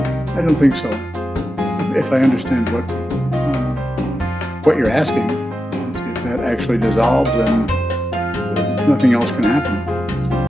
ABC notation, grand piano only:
X:1
M:4/4
L:1/8
Q:1/4=138
K:Fdor
V:1 name="Grand piano"
[E,Ee] [G,Gc]2 [F,Ff]2 [A,Ac]2 [A,Aa] | [A,Aa] [Cce]2 [F,Ff]2 [A,Ac]2 [E,Ee]- | [E,Ee] [G,Gc]2 [F,Ff]2 [A,Ac]2 [A,Aa] | [A,Aa] [Cce]2 [F,Ff]2 [A,Ac]2 [E,Ee] |
z [E,Ee]2 c2 [F,Ff] [A,Ac]2 | [A,Aa]2 [Cce] [F,Ff]2 [A,Ac]2 [G,Gc] |]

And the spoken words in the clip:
I don't think so. If, if I understand what uh, what you're asking, I don't see if that actually dissolves, then uh, nothing else can happen.